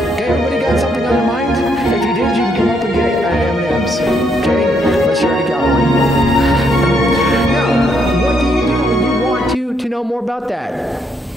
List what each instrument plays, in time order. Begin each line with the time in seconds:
Already playing: cello section G#4, violin section D#5
0.26 double bass section D#2, viola section G#3 F4, violin section F4 B4, cello section A#4
0.67 double bass section D#2, viola section G#3 F4, violin section F4 B4, cello section G#4
1.08 double bass section D2, viola section A#3 F4, violin section F4 A#4 G#5, cello section F4
1.47 double bass section D2, viola section A#3 F4, violin section F4 A#4
1.83 double bass section D2, viola section A#3 F4, violin section F4 A#4 F#5
2.01 violin section A#5
2.20 double bass section D2, viola section A#3 F4, violin section F4 A#4 G#5
2.39 violin section F#5
2.57 double bass section D2, viola section A#3 F4, violin section F4 A#4 F5, cello section A#4
2.94 double bass section D2, viola section A#3 F4, violin section F4 A#4
3.31 double bass section D#2, viola section A#3 D#4, violin section F#4 A#4 D#5
3.69 double bass section D#2, viola section A#3 D#4, violin section F#4 A#4
4.04 double bass section D#2, viola section A#3 D#4, cello section F#4, violin section F#4 A#4
4.43 double bass section D#2, viola section A#3 D#4, violin section F#4 A#4 C#5, cello section A#4
4.82 double bass section D#2, viola section A#3 D#4, violin section F#4 A#4, cello section G#4
5.21 double bass section D#2, viola section A#3 D#4, violin section F#4 A#4 A#5, cello section F#4
5.58 double bass section C#2, viola section C#4 F4, violin section C#4 A#4 A#5, cello section F4
5.78 viola section A#3 C#4, violin section F4 C#5
5.97 viola section C#4 F4, violin section C#4 A#4, cello section G#4
6.15 viola section A#3 C#4, violin section F4 C#5
6.34 double bass section C#2, violin section C#4 A#4, viola section C#4 F4, cello section A#4
6.53 viola section A#3 C#4, violin section F4 C#5
6.72 viola section C#4 F4, violin section C#4 A#4 C#6
6.92 viola section A#3 C#4, violin section F4 C#5
7.11 double bass section C#2, violin section C#4 A#4, viola section C#4 F4
7.29 viola section A#3 C#4, violin section F4 C#5
7.49 violin section C#4 A#4 D#6, viola section C#4 F4
7.68 viola section A#3 C#4, violin section F4 C#5 F6
7.80 violin section F6
7.86 double bass section B1, viola section D#3 D#4, violin section D#4 B4 D#6, cello section F#4
8.06 viola section F#3 B3, violin section F#4 D#5
8.26 viola section D#3 D#4, violin section D#4 B4
8.45 viola section F#3 B3, violin section F#4 D#5
8.62 double bass section B1, viola section D#3 D#4, violin section D#4 B4 C#6, cello section G#4
8.83 viola section F#3 B3, violin section F#4 D#5
9.02 viola section D#3 D#4, violin section D#4 B4, cello section F#4
9.22 viola section F#3 B3, violin section F#4 D#5
9.39 double bass section B1, viola section D#3 D#4, violin section D#4 B4 B5, cello section F4